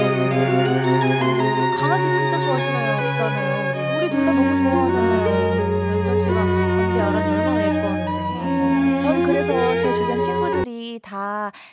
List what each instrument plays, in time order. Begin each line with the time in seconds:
Already playing: cello C3, viola G#4, violin D#5 D#6
0.13 viola F#4
0.31 viola G#4, violin F5 F6
0.47 viola F#4
0.65 viola G#4, violin F#5 F#6
0.83 viola F#4, violin A#5 A#6
1.01 viola G#4, violin G#5 G#6
1.21 viola F#4, violin C6 C7
1.39 viola G#4, violin A#5 A#6
1.59 viola F#4
1.78 cello C#3, viola G#4, violin A#5 A#6
1.97 viola F#4
2.17 viola G#4
2.37 viola F#4
2.58 viola C#5, violin G#5 G#6
2.98 viola B4
3.37 viola C#5
3.76 viola D#5
4.14 cello F#2, viola C#4, violin A#4 A#5
4.71 viola F4
4.89 viola F#4, violin D#5
5.25 viola A#4
5.59 viola G#4, violin C#5 A#5
5.94 violin C#5
6.28 viola F#4, violin D#5 B5
6.63 violin A#5
6.98 viola D#4, violin B4
7.35 violin D#5
7.71 violin C#5 G#5
8.07 violin B4 B5
8.42 cello F2, viola C#4, violin C#5 A#5
8.77 violin F5 G#5
9.13 viola F4
9.33 viola G#4
9.49 viola A#4
9.83 viola G#4, violin D#5 B5
10.18 violin C#5 B5
10.52 cello F#2, viola F#4, violin A#4 A#5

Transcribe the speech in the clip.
버튼. 어, 강아지 진짜 좋아하시나요, 잖아요, 우리 연정 우리 둘 다. 너무 좋아하잖아요. 네. 우리 연정 씨가 밤비 아란이 얼마나 예뻐하는데. 맞아요. 전 그래서 제 주변 친구들이 다